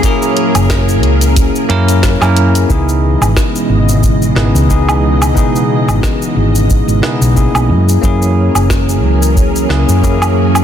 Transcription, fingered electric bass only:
X:1
M:4/4
L:1/16
Q:"Swing 16ths" 1/4=90
K:C#dor
V:1 name="Fingered electric bass" clef=bass
z3 F,,,3 C,,3 z F,,3 F,,3 | C,,3 G,,, z2 G,,,4 G,,, C,,4- C,, | z3 G,,, z2 G,,,3 G,,, z B,,,2 B,,, F,,2 | F,,3 F,,,3 C,,4 C,, F,,4- F,, |]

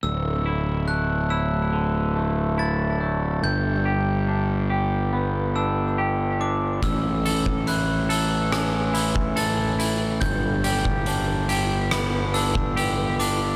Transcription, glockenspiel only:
X:1
M:4/4
L:1/8
Q:1/4=71
K:Glyd
V:1 name="Glockenspiel"
e'2 f' e'2 z a'2 | g'2 z3 e'2 d' | e'2 f' e'2 z a'2 | g'2 z3 e'2 d' |]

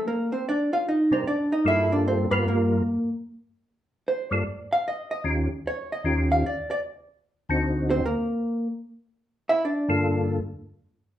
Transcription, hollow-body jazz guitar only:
X:1
M:4/4
L:1/8
Q:"Swing" 1/4=150
K:Cmix
V:1 name="Hollow-body jazz guitar"
[B,B] [Cc] [Dd] [Ff] [_E_e] [Cc] [Dd] [Ee] | [Ee] [Dd] [Cc] [=B,=B] [_B,_B]3 z | z4 c d2 f | _e e z2 _d e2 f |
d d z4 z [Cc] | [B,B]3 z4 [Ee] | [Dd]3 z4 z |]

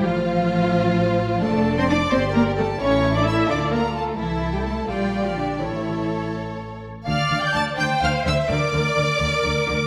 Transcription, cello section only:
X:1
M:6/8
L:1/16
Q:3/8=85
K:F
V:1 name="Cello section" clef=bass
F,12 | [K:Bblyd] A,3 C D2 C2 B,2 A,2 | ^C3 D E2 D2 B,2 A,2 | E,3 G, A,2 G,3 F, D,2 |
E,6 z6 | D,2 D,2 D,2 D,2 D,2 D,2 | D,2 D,2 D,2 D,2 D,2 D,2 |]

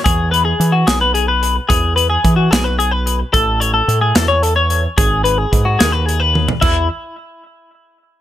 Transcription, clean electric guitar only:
X:1
M:6/8
L:1/16
Q:3/8=73
K:E
V:1 name="Clean electric guitar"
G2 B G2 F G B G B2 z | G2 B G2 F G B G B2 z | A2 c A2 G A c A c2 z | G2 B G2 F G B G B2 z |
E2 z8 z2 |]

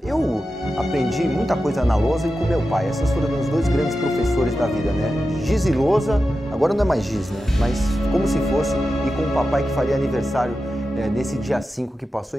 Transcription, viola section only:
X:1
M:6/8
L:1/16
Q:3/8=63
K:C#m
V:1 name="Viola section"
[EG] [Gc] z2 [EG] [Gc] [ce] [Gc] [EG] [Gc] [ce] [Gc] | [EA] [Ac] z2 [EA] [Ac] [ce] [Ac] [EA] [Ac] [ce] [Ac] | [C^E] [E^A] z2 [CE] [EA] [Ac] [EA] [CE] [EA] [Ac] [EA] | [CF] [FA] z2 [CF] [FA] [Ac] [FA] [CF] [FA] [Ac] [FA] |
[Ge]12- | [Ge]12 |]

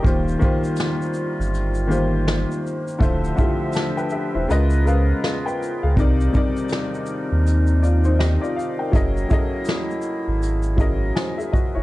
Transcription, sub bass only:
X:1
M:4/4
L:1/16
Q:"Swing 16ths" 1/4=81
K:Cm
V:1 name="Sub bass" clef=bass
E,,,2 z4 z G,,,6 z3 | D,,,2 z4 z =E,,, _D,,4 z3 D,, | C,,2 z4 z E,,6 z3 | _G,,,2 z4 z A,,,4- A,,, z3 G,,, |]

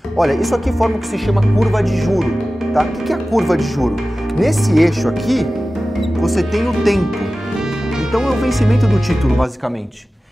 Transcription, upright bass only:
X:1
M:4/4
L:1/8
Q:1/4=152
K:Eb
V:1 name="Upright bass" clef=bass
E,,3 E,,3 A,,,2- | A,,,3 E,,3 E,,2- | E,,3 B,,,3 A,,,2- | A,,,3 E,,3 E,,2- |
E,,3 G,,3 _D,,2- | _D,,3 A,,,2 B,,, C,,2 |]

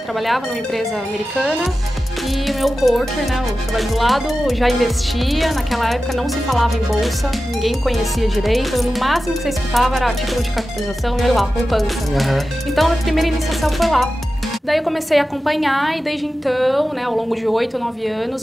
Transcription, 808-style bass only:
X:1
M:4/4
L:1/8
Q:"Swing 16ths" 1/4=148
K:Fm
V:1 name="808-style bass" clef=bass
z8 | F,,,8 | F,,,8 | D,,8 |
D,,6- D,, F,,,- | F,,,6- F,,, F,,,- | F,,,6- F,,, B,,,- | B,,,6- B,,, B,,,- |
B,,,6- B,,, z |]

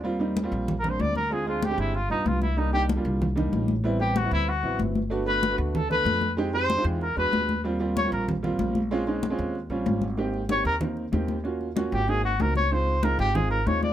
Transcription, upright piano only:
X:1
M:4/4
L:1/16
Q:1/4=189
K:Eb
V:1 name="Upright piano"
[G,B,CF] z [G,B,CE]2 z [G,B,CF]3 z2 [G,B,CD]4 z2 | [A,CDF] z [A,CDA]2 z [A,CDG]3 z2 [G,=B,DF]4 z2 | [G,B,DE] z [G,B,DE]2 z [G,B,DF]3 z2 [G,B,DE]4 z2 | [G,=B,C=E] z [G,B,CG]2 z [G,B,CE]3 z2 [^F,B,CE]4 z2 |
[=A,=B,D^F] z [A,B,DF]2 z [A,B,DF]3 z2 [A,B,D=A]4 z2 | [A,CEG] z [A,CEG]2 z [A,CEF]3 z2 [^G,=B,D^F]4 z2 | [G,B,CF] z [G,B,CF]2 z [G,B,CF]3 z2 [G,B,CF]4 z2 | [A,C_DF] z [A,CDE]2 z [A,CDF]3 z2 [G,CDF]4 z2 |
[K:Ab] [B,CEG]3 z [B,CEG]3 z [B,CEB]3 z [B,CEG]3 z | [B,DF_G]3 z [B,DFG]3 z [B,CEG]3 z [B,CEG]3 z | [A,CEF]3 z [A,CEF]3 z [A,CEF]3 z [A,CEF]3 z |]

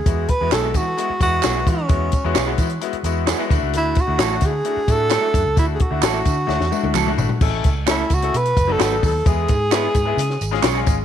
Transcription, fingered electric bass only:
X:1
M:4/4
L:1/16
Q:1/4=130
K:Emix
V:1 name="Fingered electric bass" clef=bass
E,,2 z E,, B,,,2 E,2 z2 E,,2 B,,,2 E,2 | E,,2 z E,, B,,,2 E,2 z2 E,,3 z D,, C,, | D,,2 z D,, A,,,2 D,2 z2 A,,3 z F,, C,, | D,,2 z D,, A,,,2 D,2 D,, E,, z D,, C,,2 G,,, z |
A,,,2 C,,4 C,,2 B,,2 F,,,2 G,,,2 ^D,,2 | E,,2 G,,4 G,,2 C,2 G,,,2 B,,,2 G,,,2 |]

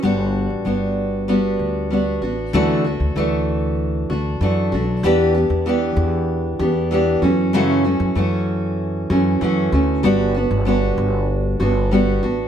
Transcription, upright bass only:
X:1
M:4/4
L:1/16
Q:1/4=96
K:D
V:1 name="Upright bass" clef=bass
G,,,3 z G,,,6 D,,4 A,,,2 | D,,3 D,, D,,6 D,,2 F,,2 B,,,2 | E,,3 E,,3 E,,4 E,,4 F,,2- | F,,3 F,, F,,6 F,,2 F,,2 D,,2 |
G,,,3 G,,,3 G,,,4 G,,,4 A,,,2 |]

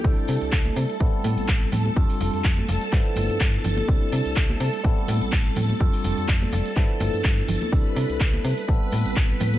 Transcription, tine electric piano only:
X:1
M:4/4
L:1/8
Q:"Swing 16ths" 1/4=125
K:C
V:1 name="Tine electric piano"
[G,CDEA]4 [G,B,CEA]4 | [G,CDFA]4 [F,B,DEA]4 | [G,CDEA]4 [G,B,CEA]4 | [G,CDFA]4 [F,B,DEA]4 |
[G,CDEA]4 [G,B,CEA]4 |]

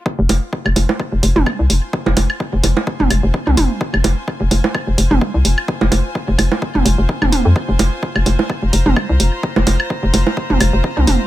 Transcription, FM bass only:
X:1
M:4/4
L:1/16
Q:"Swing 16ths" 1/4=128
K:Fm
V:1 name="FM bass" clef=bass
z F,,, F,,, z2 F,,, F,,, z2 F,,, F,,, F,,, z C,, F,,, z | z F,,, F,,, z2 F,,, F,,, z2 F,,, F,,, F,,, z C,, F,,, z | z F,,, F,,, z2 F,,, F,,, z2 F,,, F,,, F,,, z C,, F,,, z | z F,,, F,,, z2 F,,, F,,, z2 F,,, F,,, F,,, z F,,, E,,, F,, |
z F,,, F,,, z2 F,,, F,,, z2 F,,, F,,, F,,, z C,, F,,, z | z F,,, F,,, z2 F,,, F,,, z2 F,,, F,,, F,,, z C,, F,,, z |]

